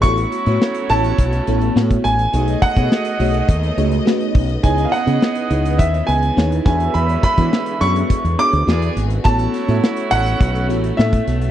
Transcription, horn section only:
\new Staff \with { instrumentName = "Horn section" } { \time 4/4 \key a \lydian \tempo 4 = 104 <fis e' cis''>2.~ <fis e' cis''>8 r8 | <a gis' dis''>2.~ <a gis' dis''>8 r8 | <b gis' dis''>2. r8 <cis' b' e''>8~ | <cis' b' e''>2~ <cis' b' e''>8 r8 <b gis' d''>8 r8 |
<fis e' cis''>2.~ <fis e' cis''>8 r8 | }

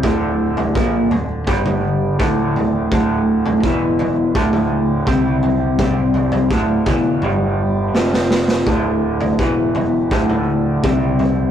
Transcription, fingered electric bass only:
\new Staff \with { instrumentName = "Fingered electric bass" } { \clef bass \time 4/4 \key d \dorian \tempo 4 = 83 d,,4 bes,,8 d,,8 g,,4 d,,4 | d,,4 e,,4 d,,4 c,4 | c,4 d,,8 e,,8 g,,4 f,,4 | d,,4 e,,4 d,,4 c,4 | }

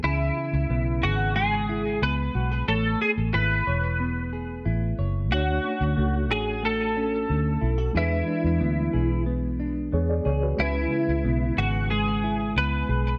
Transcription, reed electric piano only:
\new Staff \with { instrumentName = "Reed electric piano" } { \time 4/4 \key cis \phrygian \tempo 4 = 91 << { r1 | r1 | r1 | r2. <gis' cis''>16 <gis' d''>16 <gis' cis''>16 <fis' b'>16~ |
<fis' b'>16 r2. r8. | } \\ { r1 | r1 | <a d' fis' cis''>1 | <gis d' e' b'>1 |
<gis cis' e' b'>1 | } >> }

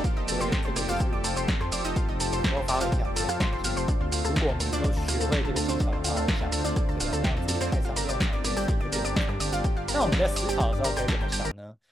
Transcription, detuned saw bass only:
\new Staff \with { instrumentName = "Detuned saw bass" } { \clef bass \time 4/4 \key d \minor \tempo 4 = 125 r16 f,,16 f,,16 f,,16 r16 f,,16 f,,16 f,,16 r16 f,,16 f,,16 f,,16 r16 f,16 f,,16 f,,16 | r16 f,,16 f,,16 f,,16 r16 f,,16 f,,16 f,,16 r16 f,,16 g,,16 f,16 r16 f,,16 g,,16 f,,16 | r16 d,16 d,16 d,16 r16 d,16 d,16 d,16 r16 d,16 d,16 d,16 r16 d,,16 d,16 d,16 | r16 d,16 d,16 d,16 r16 d,16 d,16 d,16 r16 d,16 d,,16 d,8 f,16 f,16 f,16 |
r16 g,,16 g,,16 g,,16 r16 g,,16 g,,16 g,,16 r16 g,,16 g,,16 g,,16 r16 g,16 g,,16 g,,16 | r16 g,,16 g,,16 g,,16 r16 g,,16 g,,16 g,,16 r16 g,16 g,,16 g,,16 r16 g,,16 g,,16 g,,16 | }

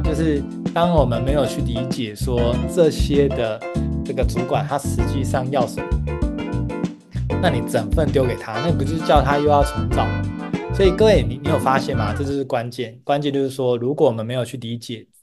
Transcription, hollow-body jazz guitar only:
\new Staff \with { instrumentName = "Hollow-body jazz guitar" } { \time 4/4 \key g \mixolydian \tempo 4 = 97 <f' c'' e''>16 r4 <f' c'' e''>16 r16 <f' c'' e''>16 r16 <f' c'' e''>16 r16 <f' c'' e''>16 r8. <f' c'' e''>16 | <f' c'' e''>16 r4 <f' c'' e''>16 r16 <f' c'' f''>16 r4 <f' c'' f''>16 r8. | <f' a' b'>16 r4 <f' a' b'>16 r16 <f' a' b'>16 r16 <f' a' b'>16 r16 <f' a' b'>16 r8. <f' a' b'>16 | <f' a' b'>16 r4 <f' a' b'>16 r16 <f' a' d''>16 r4 <f' a' d''>16 r8. |
<f' a' b'>16 r8. <f' a' b'>16 r4 r16 <f' a' b'>16 r4 r16 | }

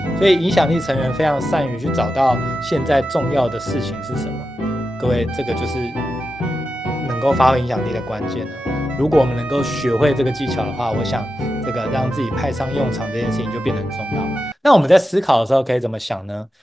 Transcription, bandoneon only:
\new Staff \with { instrumentName = "Bandoneon" } { \time 4/4 \key e \minor \tempo 4 = 132 e''8 g''8 fis''8 e''8 dis''32 e''32 dis''16 b'8 b'8 dis''8 | e''2~ e''8 e''4 e''8 | d''8 e''8 fis''4 e''4 r8 g''8~ | g''4 a''8 g''8 fis''8 fis''4 dis''8 |
e''8 c''8 b'4 cis''8 cis''4 e''8 | dis''2~ dis''8 g''4 fis''8 | e''8 g''8 fis''8 e''8 d''8 c''8 a'8 b'8~ | b'8 d''4 c''8 d''8 g''4 fis''8 | }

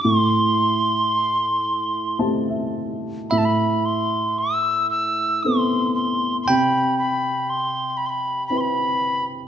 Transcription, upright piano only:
\new Staff \with { instrumentName = "Upright piano" } { \time 3/4 \key a \minor \tempo 4 = 57 << { r2 a''16 e''8. | r2. | r2. | } \\ { a,2 <a c' g'>4 | a,2 <b c' a'>4 | c2 <c' e' b'>4 | } >> }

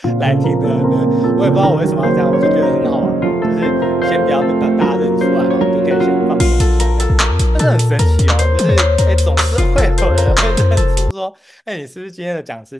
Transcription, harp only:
\new Staff \with { instrumentName = "Harp" } { \time 4/4 \key bes \minor \tempo 4 = 151 f'8 a'8 bes'8 a'8 bes'4 a'8 r8 | bes'4 c''8. des''16 c''8 bes'4. | f'8 a'8 c''8 bes'8 c''4 a'8 r8 | bes'4 c''8. des''16 bes'8. ges'16 f'4 |
f'8 a'8 bes'8 a'8 bes'4 a'8 r8 | bes'4 c''8. des''16 c''8 bes'4. | f'8 a'8 c''8 bes'8 c''4 a'8 r8 | }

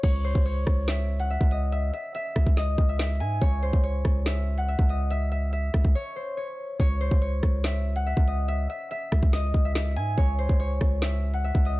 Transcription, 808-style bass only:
\new Staff \with { instrumentName = "808-style bass" } { \clef bass \time 4/4 \key cis \minor \tempo 4 = 142 cis,8. cis,8. cis,4.~ cis,16 cis,8.~ | cis,8 r4 cis,16 cis,8. cis,4 gis,8 | cis,8. cis,8. cis,4.~ cis,16 cis,8.~ | cis,4. cis,16 cis,16 r2 |
cis,8. cis,8. cis,4.~ cis,16 cis,8.~ | cis,8 r4 cis,16 cis,8. cis,4 gis,8 | cis,8. cis,8. cis,4.~ cis,16 cis,8. | }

